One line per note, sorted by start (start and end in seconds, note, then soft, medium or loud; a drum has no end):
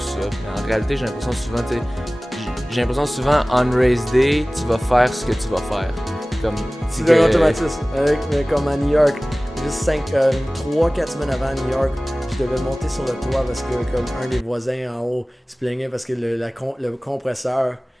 0.00 0.23 C#2 loud
0.00 2.78 F4 medium
0.00 2.78 B4 medium
0.00 2.78 D#5 medium
0.00 10.78 G#5 medium
0.07 0.22 G#3 medium
0.07 0.22 B3 medium
0.07 0.22 C#4 medium
0.07 0.11 F4 medium
0.07 0.22 F4 medium
0.07 0.22 C#5 medium
0.07 open hi-hat loud
0.07 shaker medium
0.22 0.51 G#1 medium
0.22 0.27 F5 medium
0.22 closed hi-hat medium
0.22 shaker soft
0.32 0.43 F4 loud
0.32 kick loud
0.32 snare loud
0.32 shaker soft
0.47 0.67 G#3 medium
0.47 0.67 B3 medium
0.47 0.67 C#4 medium
0.47 0.67 F4 medium
0.47 0.67 G#4 loud
0.56 0.74 G#1 medium
0.56 open hi-hat loud
0.56 high conga medium
0.56 low conga medium
0.56 shaker medium
0.72 0.79 F4 medium
0.72 closed hi-hat medium
0.72 shaker soft
0.81 0.91 C#2 loud
0.81 1.18 G#3 medium
0.81 1.18 B3 medium
0.81 1.18 C#4 medium
0.81 0.86 F4 medium
0.81 1.18 F4 medium
0.81 1.18 G#4 loud
0.81 kick loud
0.81 shaker soft
0.97 closed hi-hat soft
0.97 high conga medium
0.97 low conga medium
1.07 1.14 B4 loud
1.07 open hi-hat loud
1.07 shaker medium
1.22 1.76 B1 medium
1.22 1.54 G#3 medium
1.22 1.54 B3 medium
1.22 1.54 C#4 medium
1.22 1.55 F4 medium
1.22 1.55 B4 medium
1.22 closed hi-hat medium
1.22 low conga medium
1.22 shaker soft
1.32 1.43 G#5 medium
1.32 kick loud
1.32 snare loud
1.32 shaker soft
1.47 closed hi-hat medium
1.57 1.93 G#3 medium
1.57 1.93 B3 medium
1.57 1.93 C#4 medium
1.57 1.68 F4 medium
1.57 1.93 F4 medium
1.57 1.93 G#4 loud
1.57 open hi-hat loud
1.57 shaker medium
1.72 closed hi-hat medium
1.72 shaker soft
1.82 1.86 C#5 medium
1.82 kick loud
1.82 cross-stick medium
1.82 shaker soft
1.96 2.03 F2 medium
1.96 2.05 G#3 medium
1.96 2.05 B3 medium
1.96 2.05 C#4 medium
1.96 2.05 F4 medium
1.96 2.05 G#4 medium
1.96 2.00 B4 medium
1.96 cross-stick medium
1.96 closed hi-hat medium
1.96 high conga medium
2.07 2.16 G#1 medium
2.07 2.11 F4 medium
2.07 open hi-hat loud
2.07 shaker medium
2.22 2.27 F5 medium
2.22 cross-stick medium
2.22 closed hi-hat medium
2.22 shaker soft
2.32 2.43 F4 loud
2.32 cross-stick medium
2.32 snare loud
2.32 shaker soft
2.47 2.53 G#1 medium
2.47 2.57 G#3 medium
2.47 2.57 B3 medium
2.47 2.57 C#4 medium
2.47 2.58 F4 medium
2.47 2.58 G#4 loud
2.47 cross-stick medium
2.47 closed hi-hat soft
2.57 2.66 G#1 medium
2.57 cross-stick loud
2.57 open hi-hat loud
2.57 low conga medium
2.57 shaker medium
2.72 2.79 F4 medium
2.72 cross-stick medium
2.72 closed hi-hat medium
2.72 shaker soft
2.82 2.91 F#1 loud
2.82 3.18 A3 medium
2.82 10.78 A3 medium
2.82 3.18 B3 medium
2.82 10.78 E4 medium
2.82 2.86 E4 medium
2.82 3.18 E4 medium
2.82 3.18 F#4 medium
2.82 3.18 G#4 loud
2.82 6.78 B4 medium
2.82 10.81 C#5 medium
2.82 10.81 C#6 medium
2.82 kick loud
2.82 shaker soft
2.96 low conga medium
3.07 3.14 G#4 loud
3.07 open hi-hat loud
3.07 shaker medium
3.21 3.76 E1 medium
3.21 3.54 A3 medium
3.21 3.54 B3 medium
3.21 3.54 E4 medium
3.21 3.55 F#4 medium
3.21 3.55 A4 medium
3.21 closed hi-hat medium
3.21 low conga loud
3.21 shaker soft
3.32 3.43 C#5 medium
3.32 kick loud
3.32 snare loud
3.32 shaker soft
3.47 closed hi-hat medium
3.57 3.93 A3 medium
3.57 3.93 B3 medium
3.57 3.68 E4 medium
3.57 3.93 E4 medium
3.57 3.93 F#4 medium
3.57 3.93 G#4 medium
3.57 open hi-hat loud
3.57 shaker medium
3.72 closed hi-hat medium
3.72 shaker soft
3.82 4.23 F#1 loud
3.82 3.86 A4 medium
3.82 kick loud
3.82 shaker soft
3.97 4.05 A3 medium
3.97 4.05 B3 medium
3.97 4.05 E4 medium
3.97 4.05 F#4 medium
3.97 4.00 G#4 medium
3.97 4.05 G#4 medium
3.97 closed hi-hat medium
4.07 4.22 A3 medium
4.07 4.22 B3 medium
4.07 4.11 E4 medium
4.07 4.22 E4 medium
4.07 4.22 F#4 medium
4.07 4.22 B4 medium
4.07 open hi-hat loud
4.07 shaker medium
4.22 4.51 F#2 medium
4.22 4.27 B4 medium
4.22 closed hi-hat medium
4.22 shaker soft
4.32 4.43 E4 loud
4.32 kick loud
4.32 snare loud
4.32 shaker soft
4.47 4.67 A3 medium
4.47 4.67 B3 medium
4.47 4.67 E4 medium
4.47 4.67 F#4 medium
4.47 4.67 G#4 loud
4.57 4.74 C#2 medium
4.57 open hi-hat loud
4.57 high conga loud
4.57 low conga medium
4.57 shaker medium
4.72 4.79 E4 medium
4.72 closed hi-hat medium
4.72 shaker soft
4.82 4.91 F#1 loud
4.82 5.18 A3 medium
4.82 5.18 B3 medium
4.82 5.18 E4 medium
4.82 4.86 E4 medium
4.82 5.18 F#4 medium
4.82 5.18 G#4 loud
4.82 kick loud
4.82 shaker soft
4.97 high conga medium
4.97 low conga medium
5.07 5.14 G#4 loud
5.07 open hi-hat loud
5.07 shaker medium
5.22 5.76 E1 medium
5.22 5.54 A3 medium
5.22 5.54 B3 medium
5.22 5.54 E4 medium
5.22 5.55 F#4 medium
5.22 5.55 A4 medium
5.22 closed hi-hat medium
5.22 low conga loud
5.22 shaker soft
5.32 5.43 C#5 medium
5.32 kick loud
5.32 snare loud
5.32 shaker soft
5.47 closed hi-hat medium
5.57 5.93 A3 medium
5.57 5.93 B3 medium
5.57 5.93 E4 medium
5.57 5.68 E4 medium
5.57 5.93 F#4 medium
5.57 5.93 G#4 medium
5.57 open hi-hat loud
5.57 shaker medium
5.72 closed hi-hat medium
5.72 shaker soft
5.82 5.86 A4 medium
5.82 kick loud
5.82 shaker soft
5.96 6.03 A1 medium
5.96 6.05 A3 medium
5.96 6.05 B3 medium
5.96 6.05 E4 medium
5.96 6.05 F#4 medium
5.96 6.00 G#4 medium
5.96 6.05 G#4 medium
5.96 snare soft
5.96 closed hi-hat medium
5.96 high conga medium
6.07 6.16 F#2 medium
6.07 6.22 A3 medium
6.07 6.22 B3 medium
6.07 6.11 E4 medium
6.07 6.22 E4 medium
6.07 6.22 F#4 medium
6.07 6.22 B4 medium
6.07 open hi-hat loud
6.07 shaker medium
6.22 6.27 B4 medium
6.22 closed hi-hat medium
6.22 shaker soft
6.32 6.49 C#2 medium
6.32 6.43 E4 loud
6.32 kick loud
6.32 snare loud
6.32 shaker soft
6.47 6.67 A3 medium
6.47 6.67 B3 medium
6.47 6.67 E4 medium
6.47 6.67 F#4 medium
6.47 6.67 G#4 loud
6.57 6.66 F#1 loud
6.57 open hi-hat loud
6.57 low conga medium
6.57 shaker medium
6.72 6.79 E4 medium
6.72 closed hi-hat medium
6.72 shaker soft
6.81 6.91 F#1 loud
6.81 7.18 A3 medium
6.81 7.18 B3 medium
6.81 6.86 E4 medium
6.81 7.18 E4 medium
6.81 7.18 F#4 medium
6.81 7.18 G#4 loud
6.81 14.40 C#5 medium
6.81 kick loud
6.81 shaker soft
6.97 low conga loud
7.07 7.14 G#4 loud
7.07 open hi-hat loud
7.07 shaker medium
7.22 7.76 E1 medium
7.22 7.54 A3 medium
7.22 7.54 B3 medium
7.22 7.54 E4 medium
7.22 7.55 F#4 medium
7.22 7.55 A4 medium
7.22 closed hi-hat medium
7.22 low conga loud
7.22 shaker soft
7.32 7.43 C#5 medium
7.32 kick loud
7.32 snare loud
7.32 shaker soft
7.47 closed hi-hat soft
7.57 7.93 A3 medium
7.57 7.93 B3 medium
7.57 7.68 E4 medium
7.57 7.93 E4 medium
7.57 7.93 F#4 medium
7.57 7.93 G#4 loud
7.57 open hi-hat loud
7.57 shaker medium
7.72 closed hi-hat medium
7.72 shaker soft
7.82 8.23 F#1 loud
7.82 7.86 A4 medium
7.82 kick loud
7.82 shaker soft
7.97 8.05 A3 medium
7.97 8.05 B3 medium
7.97 8.05 E4 medium
7.97 8.05 F#4 medium
7.97 8.00 G#4 medium
7.97 8.05 G#4 medium
7.97 closed hi-hat medium
8.07 8.22 A3 medium
8.07 8.22 B3 medium
8.07 8.11 E4 medium
8.07 8.22 E4 medium
8.07 8.22 F#4 medium
8.07 8.22 B4 medium
8.07 open hi-hat loud
8.07 shaker medium
8.22 8.51 F#2 medium
8.22 8.27 B4 medium
8.22 closed hi-hat medium
8.22 shaker soft
8.32 8.43 E4 loud
8.32 kick loud
8.32 snare loud
8.32 shaker soft
8.47 8.67 A3 medium
8.47 8.67 B3 medium
8.47 8.67 E4 medium
8.47 8.67 F#4 medium
8.47 8.67 G#4 medium
8.57 8.74 C#2 medium
8.57 open hi-hat loud
8.57 high conga medium
8.57 low conga medium
8.57 shaker medium
8.72 8.79 E4 medium
8.72 closed hi-hat medium
8.72 shaker soft
8.82 8.91 F#1 loud
8.82 9.18 A3 medium
8.82 9.18 B3 medium
8.82 9.18 E4 medium
8.82 8.86 E4 medium
8.82 9.18 F#4 medium
8.82 9.18 G#4 loud
8.82 kick loud
8.82 shaker soft
8.97 high conga medium
8.97 low conga medium
9.07 9.14 G#4 loud
9.07 open hi-hat loud
9.07 shaker medium
9.22 9.76 E1 medium
9.22 9.54 A3 medium
9.22 9.54 B3 medium
9.22 9.54 E4 medium
9.22 9.55 F#4 medium
9.22 9.55 A4 medium
9.22 closed hi-hat medium
9.22 low conga medium
9.22 shaker soft
9.32 9.43 C#5 medium
9.32 kick loud
9.32 snare loud
9.32 shaker soft
9.47 closed hi-hat soft
9.57 9.93 A3 medium
9.57 9.93 B3 medium
9.57 9.68 E4 medium
9.57 9.93 E4 medium
9.57 9.93 F#4 medium
9.57 9.93 G#4 loud
9.57 open hi-hat loud
9.57 shaker medium
9.72 closed hi-hat medium
9.72 shaker soft
9.82 9.86 A4 medium
9.82 kick loud
9.82 shaker soft
9.97 10.03 A1 medium
9.97 10.05 A3 medium
9.97 10.05 B3 medium
9.97 10.05 E4 medium
9.97 10.05 F#4 medium
9.97 10.00 G#4 medium
9.97 10.05 G#4 medium
9.97 snare soft
9.97 closed hi-hat medium
9.97 high conga medium
10.07 10.16 F#2 medium
10.07 10.18 G#4 loud
10.07 open hi-hat loud
10.07 shaker medium
10.22 10.27 G#4 medium
10.22 closed hi-hat medium
10.22 shaker soft
10.32 10.43 G#4 medium
10.32 kick loud
10.32 snare loud
10.32 shaker soft
10.47 10.58 F#2 medium
10.47 10.57 A3 medium
10.47 10.57 B3 medium
10.47 10.58 E4 medium
10.47 10.58 F#4 medium
10.47 10.52 G#4 medium
10.47 10.58 G#4 loud
10.47 closed hi-hat soft
10.57 10.66 C#2 medium
10.57 open hi-hat loud
10.57 low conga medium
10.57 shaker medium
10.72 10.79 C#5 medium
10.72 closed hi-hat medium
10.72 shaker soft
10.82 10.91 C#2 loud
10.82 11.18 G#3 medium
10.82 11.18 B3 medium
10.82 11.18 C#4 medium
10.82 14.40 F4 medium
10.82 10.86 F4 medium
10.82 11.18 F4 medium
10.82 11.18 G#4 loud
10.82 14.40 B4 medium
10.82 14.40 C#5 medium
10.82 14.40 G#5 medium
10.82 14.40 C#6 medium
10.82 kick loud
10.82 shaker soft
10.97 low conga medium
11.07 11.14 B4 loud
11.07 open hi-hat loud
11.07 shaker medium
11.22 11.76 B1 medium
11.22 11.54 G#3 medium
11.22 11.54 B3 medium
11.22 11.54 C#4 medium
11.22 11.55 F4 medium
11.22 11.55 B4 medium
11.22 closed hi-hat medium
11.22 low conga loud
11.22 shaker soft
11.32 11.43 G#5 medium
11.32 kick loud
11.32 snare loud
11.32 shaker soft
11.47 closed hi-hat soft
11.57 11.93 G#3 medium
11.57 11.93 B3 medium
11.57 11.93 C#4 medium
11.57 11.68 F4 medium
11.57 11.93 F4 medium
11.57 11.93 G#4 loud
11.57 open hi-hat loud
11.57 shaker medium
11.72 closed hi-hat medium
11.72 shaker soft
11.82 12.23 C#2 loud
11.82 11.86 C#5 medium
11.82 kick loud
11.82 shaker soft
11.97 12.05 G#3 medium
11.97 12.05 B3 medium
11.97 12.05 C#4 medium
11.97 12.05 F4 medium
11.97 12.05 G#4 medium
11.97 12.00 B4 medium
11.97 closed hi-hat medium
12.07 12.22 G#3 medium
12.07 12.22 B3 medium
12.07 12.22 C#4 medium
12.07 12.11 F4 medium
12.07 12.22 F4 medium
12.07 12.22 C#5 medium
12.07 open hi-hat loud
12.07 shaker medium
12.22 12.51 G#1 medium
12.22 12.27 F5 medium
12.22 closed hi-hat medium
12.22 shaker soft
12.32 12.43 F4 loud
12.32 kick loud
12.32 snare loud
12.32 shaker soft
12.47 12.67 G#3 medium
12.47 12.67 B3 medium
12.47 12.67 C#4 medium
12.47 12.67 F4 medium
12.47 12.67 G#4 loud
12.56 12.74 G#1 medium
12.56 12.68 F4 medium
12.56 open hi-hat loud
12.56 high conga medium
12.56 low conga medium
12.56 shaker medium
12.72 closed hi-hat medium
12.72 shaker soft
12.82 12.91 C#2 loud
12.82 13.18 G#3 medium
12.82 13.18 B3 medium
12.82 13.18 C#4 medium
12.82 12.86 F4 medium
12.82 13.18 F4 medium
12.82 13.18 G#4 loud
12.82 kick loud
12.82 shaker soft
12.97 high conga medium
12.97 low conga medium
13.07 13.14 B4 loud
13.07 open hi-hat loud
13.07 shaker medium
13.22 13.76 B1 medium
13.22 13.54 G#3 medium
13.22 13.54 B3 medium
13.22 13.54 C#4 medium
13.22 13.55 F4 medium
13.22 13.55 B4 medium
13.22 closed hi-hat medium
13.22 low conga medium
13.22 shaker soft
13.32 13.43 G#5 medium
13.32 kick loud
13.32 snare loud
13.32 shaker soft
13.47 closed hi-hat medium
13.57 13.93 G#3 medium
13.57 13.93 B3 medium
13.57 13.93 C#4 medium
13.57 13.68 F4 medium
13.57 13.93 F4 medium
13.57 13.93 G#4 loud
13.57 open hi-hat loud
13.57 shaker medium
13.72 closed hi-hat medium
13.72 shaker soft
13.82 13.86 C#5 medium
13.82 kick loud
13.82 shaker soft
13.97 14.03 F2 medium
13.97 14.05 G#3 medium
13.97 14.05 B3 medium
13.97 14.05 C#4 medium
13.97 14.05 F4 medium
13.97 14.05 G#4 medium
13.97 14.00 B4 medium
13.97 snare soft
13.97 closed hi-hat medium
13.97 high conga medium
14.06 14.16 G#1 medium
14.06 14.22 G#3 medium
14.06 14.22 B3 medium
14.06 14.22 C#4 medium
14.06 14.11 F4 medium
14.06 14.22 F4 medium
14.06 14.22 C#5 medium
14.06 open hi-hat loud
14.06 shaker medium
14.22 14.27 F5 medium
14.22 closed hi-hat medium
14.22 shaker soft
14.32 14.40 G#1 medium
14.32 14.40 F4 loud
14.32 kick loud
14.32 snare loud
14.32 shaker soft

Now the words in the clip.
ça. Mais en réalité, j'ai l'impression souvent, tu sais, j'ai l'impression souvent, on race day, tu vas faire ce que tu vas faire. Comme. C'est un automatisme. Comme à New York, juste 3-4 semaines avant New York, je devais monter sur le toit parce que comme un des voisins en haut se plaignait parce que le, la le compresseur